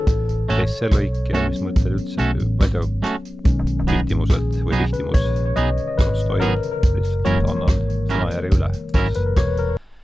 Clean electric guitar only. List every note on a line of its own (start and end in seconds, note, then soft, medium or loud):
0.49 0.61 A3 medium
0.49 0.61 C#4 medium
0.49 0.61 F#4 medium
0.49 0.61 A4 loud
1.33 1.45 A3 medium
1.33 1.46 C#4 medium
1.33 1.46 F#4 medium
1.33 1.46 A4 medium
2.18 2.30 A3 medium
2.18 2.30 C#4 medium
2.18 2.30 F#4 medium
2.18 2.31 A4 medium
3.02 3.14 A3 medium
3.02 3.15 C#4 medium
3.02 3.15 F#4 medium
3.02 3.15 A4 medium
3.87 3.99 F#3 medium
3.87 3.99 B3 medium
3.87 4.00 D#4 medium
3.87 4.00 G#4 medium
4.71 4.83 F#3 medium
4.71 4.84 B3 medium
4.71 4.84 D#4 medium
4.71 4.84 G#4 medium
5.56 5.68 F#3 medium
5.56 5.68 B3 medium
5.56 5.68 D#4 medium
5.56 5.69 G#4 loud
6.41 6.53 F#3 medium
6.41 6.53 B3 medium
6.41 6.53 D#4 medium
6.41 6.53 G#4 medium
7.25 7.37 F#3 medium
7.25 7.37 C#4 medium
7.25 7.38 E4 medium
7.25 7.38 A#4 medium
8.09 8.21 F#3 medium
8.09 8.22 C#4 medium
8.09 8.22 E4 medium
8.09 8.22 A#4 medium
8.94 9.06 F#3 medium
8.94 9.06 C#4 medium
8.94 9.07 E4 medium
8.94 9.07 A#4 medium